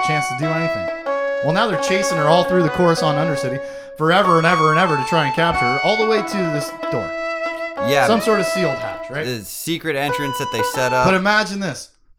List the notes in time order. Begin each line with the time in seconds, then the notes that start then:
Already playing: F#4 F#5
0.41 E4 E5
0.88 E4
1.05 C#4 C#5
1.71 C#4 C#5
1.79 C#4
1.87 C#4
1.95 C#4
2.02 C#4
2.10 C#4
2.16 C#4
2.22 C#4
2.30 C#4
2.37 C#4
2.45 C#4
2.51 C#4
2.60 C#4
2.66 B3 B4
2.97 B3 C#5
3.24 C#4
4.16 E6
4.22 C#5 C#6
4.85 A5
4.89 A4
5.37 A4
5.52 F#4 F#5
6.01 F#4
6.14 E4 E5
6.21 F#5
6.28 E4 E5
6.38 E4
6.44 E4
6.54 E4
6.61 E4
6.69 E4
6.78 E5
6.83 E4
7.46 E4
7.76 C#4 C#5
8.08 E4 E5
8.19 E4
8.26 E4
8.33 E4
8.40 E4
8.48 E4
8.55 E4
8.63 E4
8.72 E4
8.78 E4
8.86 E4
8.94 E4
10.07 B4 B5
10.59 B4
10.73 A4 A5